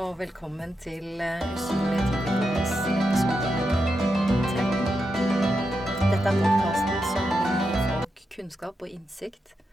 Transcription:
1.41 steel-string acoustic guitar E2, upright bass E2, five-string banjo G3
1.56 five-string banjo B3
1.69 steel-string acoustic guitar E3 G3 B3 E4, five-string banjo E4
1.85 five-string banjo G4
1.98 upright bass B1, steel-string acoustic guitar B2, five-string banjo G3, mandolin G5
2.13 five-string banjo E4, mandolin E5
2.26 steel-string acoustic guitar E3 G3 B3 E4, five-string banjo G3, mandolin F#5
2.41 five-string banjo B3, steel-string acoustic guitar B3 E4, mandolin D#5
2.55 steel-string acoustic guitar E2, upright bass E2, five-string banjo G3, mandolin E5
2.71 five-string banjo B3, mandolin F#5
2.83 steel-string acoustic guitar E3 G3 B3 E4, five-string banjo E4, mandolin D5
3.00 five-string banjo G4, mandolin E5
3.13 upright bass B1, steel-string acoustic guitar B2, five-string banjo G3, mandolin G5
3.29 five-string banjo E4, mandolin F#5
3.40 steel-string acoustic guitar E3 G3 B3 E4, five-string banjo G3
3.45 mandolin E5
3.56 five-string banjo B3, steel-string acoustic guitar B3 E4, mandolin D5
3.70 steel-string acoustic guitar E2, upright bass E2, five-string banjo G3, mandolin E5
3.86 five-string banjo B3, mandolin C5
3.98 steel-string acoustic guitar E3 G3 B3 E4, five-string banjo E4, mandolin D5
4.15 five-string banjo B3, mandolin C5
4.28 upright bass B1, steel-string acoustic guitar B2, five-string banjo G3, mandolin B4
4.43 five-string banjo G4, mandolin C5
4.56 steel-string acoustic guitar E3 G3 B3 E4, five-string banjo G3, mandolin D5
4.72 steel-string acoustic guitar B3 E4, five-string banjo G4, mandolin E5
4.85 upright bass E2, steel-string acoustic guitar E2, five-string banjo G3, mandolin G5
4.99 mandolin F#5
5.14 steel-string acoustic guitar E3 G3 B3 E4, five-string banjo E4, mandolin E5
5.30 five-string banjo B3, mandolin D5
5.42 upright bass B1, steel-string acoustic guitar E2, five-string banjo G3, mandolin E5
5.58 five-string banjo E4, mandolin G4
5.71 steel-string acoustic guitar F#2, five-string banjo G4, mandolin B4
5.86 five-string banjo G3, mandolin E5
6.00 steel-string acoustic guitar G2, upright bass G2, five-string banjo G3, mandolin D5
6.16 five-string banjo B3
6.29 steel-string acoustic guitar D3 G3 B3 G4, five-string banjo D4
6.44 five-string banjo G4, mandolin A5
6.58 upright bass D2, steel-string acoustic guitar G2, five-string banjo G3, mandolin G5
6.73 five-string banjo D4, mandolin A5
6.87 steel-string acoustic guitar F#2, five-string banjo G3, mandolin B5
7.02 five-string banjo B3, mandolin C6
7.15 upright bass E2, steel-string acoustic guitar E2, five-string banjo G3, mandolin B5
7.31 five-string banjo E4, mandolin A5
7.45 steel-string acoustic guitar E3 G3 B3 E4, five-string banjo G4, mandolin F#5
7.59 five-string banjo G3, steel-string acoustic guitar B3 E4, mandolin D#5
7.73 upright bass B1, steel-string acoustic guitar E2, five-string banjo E4, mandolin E5
7.88 five-string banjo G3, mandolin G4

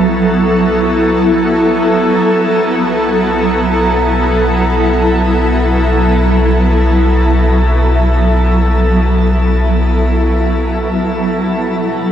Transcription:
Already playing: synth drone B1, ambient pad F#3 B3 E4 A4
2.22 synth drone B1
11.44 ambient pad B2, vibraphone F#5
11.70 ambient pad E3

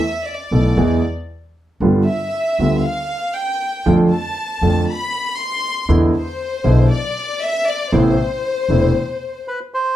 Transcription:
Already playing: violin section E5
0.26 violin section D5
0.51 upright bass B1, grand piano B1 B2 E3 A3 B3 A4
0.77 upright bass E2, grand piano E2 E3 G#3 B3 G#4
1.80 upright bass G1, grand piano G1 G2 D3 G3 B3 F4
2.06 violin section E5
2.59 upright bass D2, grand piano D2 D3 G3 B3 F4
2.84 violin section F5
3.35 violin section G5
3.86 grand piano F2 D3 F3 A3 C4 F4, upright bass F2
4.12 violin section A5
4.62 upright bass F2, grand piano F2 D3 F3 A3 C4 F4
4.88 violin section B5
5.39 violin section C6
5.89 upright bass E2, grand piano E2 D3 E3 G#3 B3 E4
6.17 violin section C5
6.64 grand piano B1 B2 D3 G#3 B3 E4, upright bass B1
6.91 violin section D5
7.42 violin section E5
7.67 violin section D5
7.92 grand piano A1 A2 C3 A3 B3 E4, upright bass A1, violin section C5
8.69 upright bass E1, grand piano E1 E2 C3 A3 B3 E4
9.48 bandoneon B4
9.74 bandoneon C5

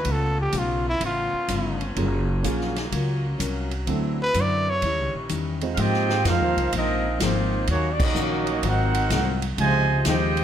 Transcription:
Already playing: trumpet B4
0.04 upright bass C#2, steel-string acoustic guitar C#3 A3 B3 F4, saxophone section A3 B3 C#4 F4, kick, ride
0.11 trumpet A4
0.41 trumpet G4
0.52 upright bass B1, steel-string acoustic guitar C#3 A3 B3 F4, kick, hi-hat pedal, ride
0.58 trumpet F4
0.89 trumpet E4
0.99 upright bass A1, steel-string acoustic guitar C#3 A3 B3 F4, kick, ride
1.05 trumpet F4
1.33 muted upright bass stroke
1.48 upright bass G1, steel-string acoustic guitar C#3 A3 B3 F4, kick, hi-hat pedal, ride
1.81 ride
1.95 upright bass F#1, steel-string acoustic guitar F#3 C#4 F4 A#4, grand piano F#3 A#3 C#4 F4 G#4, saxophone section F#3 A#3, kick, ride
2.43 upright bass A#1, grand piano F#3 A#3 C#4 F4 G#4, steel-string acoustic guitar F#3 C#4 F4 A#4, kick, hi-hat pedal, ride
2.61 snare
2.76 snare, ride
2.91 upright bass C#2, steel-string acoustic guitar F#3 C#4 F4 A#4, kick, ride
3.38 upright bass C2, steel-string acoustic guitar F#3 C#4 F4 A#4, kick, hi-hat pedal, ride
3.71 ride
3.86 upright bass D2, steel-string acoustic guitar D3 F#3 C4 E4, saxophone section D3 E3 C4, grand piano F#3 C4 D4 E4 A4, kick, ride
4.22 trumpet B4
4.34 upright bass F#2, steel-string acoustic guitar D3 F#3 C4 E4, kick, hi-hat pedal, ride
4.40 trumpet D5
4.70 trumpet C#5
4.81 upright bass D#2, saxophone section D#3 G3 C#4, steel-string acoustic guitar D#3 G3 C#4, kick, ride
4.85 steel-string acoustic guitar E4
4.99 upright bass C#2
5.14 upright bass A#1
5.29 upright bass E2, steel-string acoustic guitar D#3 G3 C#4 E4, kick, hi-hat pedal, ride
5.61 grand piano G#3 C4 D#4 F4 C5, ride
5.74 upright bass G#2, steel-string acoustic guitar G#2, trumpet section F5, kick, ride
5.78 steel-string acoustic guitar F3 A#3 C4, trombone section C4 D#4 G4, trumpet section F4 C5 D#5 G5
5.94 snare
6.09 snare
6.24 upright bass F2, steel-string acoustic guitar G#2 F3 A#3 C4, trombone section F3 C4 F4, trumpet section F5, kick, snare, hi-hat pedal, ride
6.28 trumpet section D#4 A#4 C5
6.41 upright bass D#2
6.56 upright bass C2, ride
6.72 upright bass A#1, steel-string acoustic guitar G#2 F3 A#3 C4, trombone section F3 C4 D#4, trumpet section D#5, kick, ride
6.77 trumpet section C4 F4 A#4
7.20 upright bass G#1, steel-string acoustic guitar G#2 F3 A#3 C4, trombone section D#3 F3 C4, trumpet section A#3 D#4 F4 C5, kick, snare, hi-hat pedal, ride
7.67 upright bass D#2, steel-string acoustic guitar D#3 A#3 C#4 F#4, trombone section F#3 A#3 C#4, trumpet section A#3 D#4 F#4 C#5, kick, ride
7.91 trumpet section D5
8.00 trombone section F#3 A#3 D#4, trumpet section C#4 F#4 A#4 D#5, kick, crash
8.15 upright bass A#1, steel-string acoustic guitar D#3 A#3 C#4 F#4, hi-hat pedal
8.47 ride
8.63 upright bass G#1, steel-string acoustic guitar G#2 F#3 C4 F4, trombone section C4 D#4 F#4, kick, ride
8.67 trumpet section D#4 A#4 C5 F#5
8.95 ride
9.10 upright bass C2, steel-string acoustic guitar G#2 F#3 C4 F4, kick, snare, hi-hat pedal, ride
9.42 ride
9.57 upright bass C#2, trombone section C3 F3 G#3, steel-string acoustic guitar C#3 F3 C4 D#4, trumpet section F4 C5 D#5 G#5, kick, ride
10.05 upright bass D#2, steel-string acoustic guitar C#3 F3 C4 D#4, trombone section G#3 C4 G4, trumpet section F4 C5 D#5 G5, kick, snare, hi-hat pedal, ride
10.37 ride

